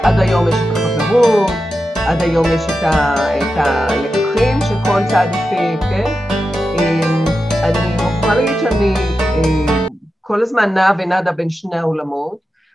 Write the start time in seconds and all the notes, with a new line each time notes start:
0.03 A1 A2 A3
0.27 E4 G4
0.51 E3 A3 C#4 E4 A4 C#5 A5
0.75 C#4 E4 C5
0.99 E3 A3 C#4 E4 G4 C#5 A5
1.23 A3 D5
1.48 E2 A3 E5
1.71 D5
1.95 B1 B2 A3 E4 C#5 A5
2.20 C#4 B4
2.44 C#2 C#3 A3 E4 C#5 A5
2.69 G4 D5
2.92 D2 D3 A3 E5
3.16 D4 D5
3.40 D3 A3 D4 F#4 C#5 D5 F#5
3.64 D4 F#4 B4
3.88 D3 A3 D4 F#4 A4 D5 F#5
4.13 D4 G4
4.37 A1 A2 A3 A5
4.61 D4 G5
4.85 D3 A3 D4 F#4 D5 F#5
5.09 D4 F#4 E5
5.33 D3 A3 D4 F#4 D5 F#5
5.57 D4
5.81 G1 G2 B3
6.05 D4
6.29 D3 G3 B3 G4 D5 G5
6.54 B3 G4 C#5
6.78 D3 G3 B3 D4 G4 B4 D5 G5
7.02 G4 C5
7.26 A1 A2 C#4 C#5
7.50 E4 D5
7.74 E3 A3 C#4 E4 B4 C#5 A5
7.98 C#4 G#4
8.22 E3 A3 C#4 E4 A4 C#5 A5
8.47 E4 G4
8.71 B1 D#4 F#4
8.95 B3 G4
9.19 G2 D#3 B3 F#4 A4 D#5 A5
9.44 D#4 A#4
9.67 F#2 A3 B3 F#4 A4 D#5 A5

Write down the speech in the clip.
עד היום יש את החברות, עד היום יש את, ה, את הלקחים שכל צד הפיק, כן? אמ, אני מוכרחה להגיד שאני אה, כל הזמן נעה ונדה בין שני העולמות.